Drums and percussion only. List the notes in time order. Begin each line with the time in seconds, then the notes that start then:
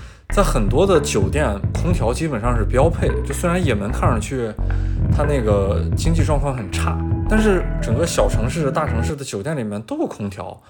0.03 closed hi-hat
0.30 finger snap, closed hi-hat
0.42 closed hi-hat
0.57 closed hi-hat
0.68 kick
0.83 closed hi-hat
0.95 finger snap, cross-stick, closed hi-hat
1.10 closed hi-hat
1.22 kick
1.37 closed hi-hat
1.49 closed hi-hat
1.64 kick, closed hi-hat
1.76 finger snap
1.91 kick, closed hi-hat
2.02 closed hi-hat
2.17 closed hi-hat
2.44 closed hi-hat
2.56 closed hi-hat
2.71 closed hi-hat
2.83 kick
2.98 closed hi-hat
3.09 cross-stick, closed hi-hat
3.25 closed hi-hat
3.30 finger snap
3.63 kick, closed hi-hat
3.78 closed hi-hat
3.90 finger snap
4.05 kick, closed hi-hat
4.17 closed hi-hat
4.32 closed hi-hat
4.51 closed hi-hat
4.70 finger snap, closed hi-hat
4.85 closed hi-hat
4.97 kick
5.00 kick
5.02 kick
5.05 kick
5.10 kick
5.12 kick, closed hi-hat
5.24 cross-stick, closed hi-hat
5.39 finger snap, closed hi-hat
5.51 kick
5.66 closed hi-hat
5.77 closed hi-hat
5.92 kick, closed hi-hat
6.19 finger snap, kick, closed hi-hat
6.31 closed hi-hat
6.46 closed hi-hat
6.58 finger snap
6.73 closed hi-hat
6.85 closed hi-hat
7.00 closed hi-hat
7.11 kick
7.26 closed hi-hat
7.38 finger snap, cross-stick, closed hi-hat
7.43 finger snap
7.47 finger snap
7.53 finger snap, closed hi-hat
7.56 finger snap
7.61 finger snap
7.92 kick, closed hi-hat
8.07 finger snap, closed hi-hat
8.33 kick, closed hi-hat
8.45 closed hi-hat
8.60 closed hi-hat
8.87 finger snap, closed hi-hat
8.99 closed hi-hat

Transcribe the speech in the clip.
在很多的酒店，空调基本上是标配。就虽然也门看上去，它那个经济状况很差，但是整个小城市、大城市的酒店里面都有空调。